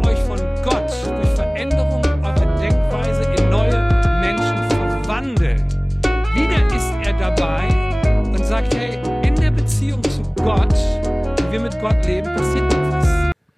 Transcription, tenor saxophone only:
X:1
M:4/4
L:1/16
Q:"Swing 16ths" 1/4=90
K:E
V:1 name="Tenor saxophone"
C B, C2 D B, C2 D C D2 =D ^B, E2 | _E _C ^C3 E =F8- F2 | z4 F A2 G F E2 D C F2 E | D2 C B,6 z6 z |
D3 C3 D3 ^E F3 F E2 |]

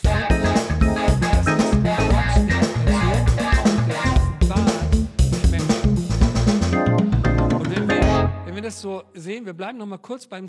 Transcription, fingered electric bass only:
X:1
M:4/4
L:1/16
Q:1/4=116
K:Bb
V:1 name="Fingered electric bass" clef=bass
F,,, z2 F,, z E,,2 z C,, z F,, z2 C,, z A,,, | B,,, B,,, z F,, z B,, z B,,, B,,,2 z3 B,, z =E,,, | F,,, z2 F,, z E,,2 z C,, z F,, z2 C,, z A,,, | B,,, B,,, z F,, z B,, z B,,, B,,,2 z4 F,,,2 |
z16 |]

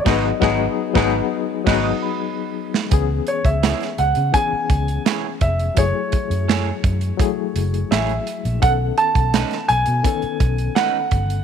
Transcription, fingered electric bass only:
X:1
M:4/4
L:1/16
Q:1/4=84
K:C#m
V:1 name="Fingered electric bass" clef=bass
G,,,2 G,,,2 z G,,,2 z2 G,,,2 z4 z | C,,2 z C,,2 z C,, C, z2 C,,2 z2 ^E,,,2 | F,,, z2 F,,3 F,,2 z2 F,,,2 A,,,2 z ^A,,, | B,,,2 z B,,,2 z B,,, B,, z2 B,,,2 z2 =G,,,2 |]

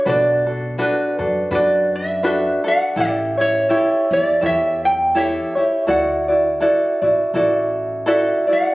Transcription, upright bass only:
X:1
M:4/4
L:1/8
Q:"Swing" 1/4=82
K:D
V:1 name="Upright bass" clef=bass
B,,,3 F,, F,,4 | A,,,3 E,, E,,4 | D,,3 A,,, A,,,4 |]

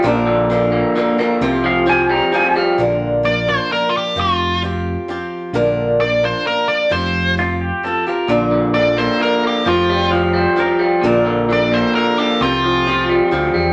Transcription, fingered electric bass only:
X:1
M:3/4
L:1/8
Q:1/4=131
K:Bblyd
V:1 name="Fingered electric bass" clef=bass
B,,,4 z2 | C,,4 z2 | B,,,4 z2 | F,,,4 z2 |
B,,,4 z2 | F,,,4 z2 | B,,,4 z2 | F,,,4 z2 |
B,,,4 z2 | C,,4 D,, E,, |]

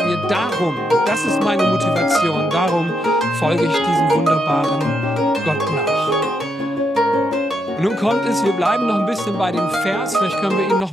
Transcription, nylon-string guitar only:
X:1
M:6/8
L:1/8
Q:3/8=112
K:Db
V:1 name="Nylon-string guitar"
A,, [A,CG] [A,CG] E, [A,CG] [A,CG] | E, [DE=G] [DEG] B,, [DEG] [DEG] | A,, [B,CA] [B,CA] E, [B,CA] [B,CA] | B,, [B,DF] [B,DF] F,, [B,DF] [B,DF] |
E, [DE=G] [DEG] B,, [DEG] [DEG] | A,, [CGA] [CGA] E, [CGA] [CGA] | D, [DFd] [DFd] A,, [DFc] [DFc] | [K:F#] F,, [A,CF] [A,CF] C, [A,CF] [A,CF] |
D, [A,D=G] [A,DG] A,, [A,DG] [A,DG] | D, [A,^B,G] [A,B,G] D, [A,B,G] [A,B,G] |]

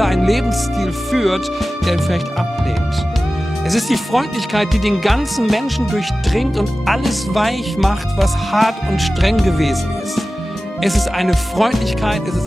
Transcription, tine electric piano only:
X:1
M:4/4
L:1/8
Q:"Swing 16ths" 1/4=77
K:Eb
V:1 name="Tine electric piano"
[CDFA]8 | [D,B,FG]8 | [E,B,DF]8 | [A,CE_G=G]6 [^C,=A,^D^F]2 |]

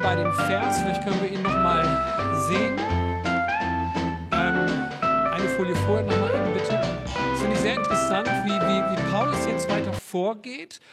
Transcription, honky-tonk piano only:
X:1
M:4/4
L:1/8
Q:"Swing" 1/4=168
K:C
V:1 name="Honky-tonk piano"
z3 [G,B,DFG] z4 | z [G,B,CEG] z6 | z8 | z [A,CD^FA] z6 |
z3 [A,B,DFG] z4 | z [G,B,CEG] z6 | [G,A,CEG] z3 [G,A,CEG] z3 |]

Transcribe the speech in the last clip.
bei dem Vers, vielleicht können wir ihn noch mal sehen. Ähm, eine Folie vorher noch mal eben bitte. Das finde ich sehr interessant, wie, wie, wie Paulus jetzt weiter vorgeht.